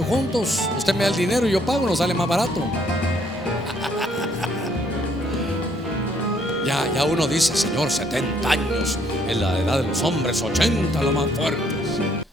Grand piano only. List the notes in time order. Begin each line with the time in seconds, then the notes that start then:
Already playing: D3 D#3 A#3
0.00 G4 D5 D#5 G5
0.43 G#3 A3 E4 A4 C#5 E5
0.58 A4 E5 F#5 A5
0.73 G#4 G#5
1.00 D#3 A3 C#4 B4 D#5 F#5 B5
1.58 F#3 G#3 C#4
1.72 A#5
1.88 B5
2.03 C6
2.17 C#6
2.31 B5
2.47 A#5
2.61 G5
2.75 C5 D#5 F5
2.89 C5 D#5 F5
3.03 C5 D#5 F5
3.46 G#4 A#4 D5
4.18 G3 A#3 D4 F4
4.47 G3 A#3 D4 F4
4.84 G3 A#3 D4 F4
5.19 G#3 B3 D#4 E4
5.48 G#3 B3 D#4 E4
5.84 G#3 A#3 D#4 E4
6.13 G#3 A#3 D#4 E4
6.50 A#3 C#4 D#4 F#4
6.79 A#3 C#4 D#4 G#4
7.14 A#3 C#4 D#4 F#4
7.51 G#3 C4 E4 F4
7.79 G#3 C4 E4 F4
8.16 G#3 B3 D#4 F4
8.45 G#3 B3 D#4 F4
8.81 A#3 D4 D#4 G4
9.10 A#3 D4 D#4 G4
9.46 A#3 D4 D#4 G4
9.83 G#3 C4 D#4 G4
10.12 G#3 C4 D#4 G4
10.48 G#3 B3 D4 F4
10.76 G#3 B3 D4 F4
11.13 G3 A#3 D4 F4
11.41 G3 A#3 D4 F4
11.78 G3 A#3 D4 F4
12.00 G3 A#3 C#4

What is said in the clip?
juntos. Usted me da el dinero y yo pago, nos sale más barato. Ya, ya uno dice, Señor, 70 años en la edad de los hombres, 80 los más fuertes.